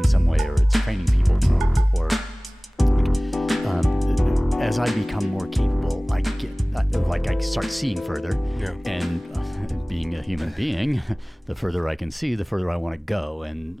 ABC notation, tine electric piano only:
X:1
M:4/4
L:1/16
Q:"Swing 16ths" 1/4=87
K:Em
V:1 name="Tine electric piano"
z16 | [E,B,DG]3 [E,B,DG]3 [E,B,DG]2 [E,B,DF]2 [E,B,DF]4 [E,B,DF]2 | [E,B,DG]8 [E,EAc]2 [E,EAc]4 [E,EAc]2 | [E,B,DG]3 [E,B,DG]3 [E,B,DG]2 [E,B,DF]2 [E,B,DF]4 [E,B,DF]2 |
[E,B,DG]8 [E,EAc]2 [E,EAc]4 [E,EAc]2 |]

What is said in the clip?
in some way or it's training people, you know, or, or like, um, as I become more capable, I get uh, like I start seeing further. Yeah. And uh, being a human being, the further I can see, the further I want to go. And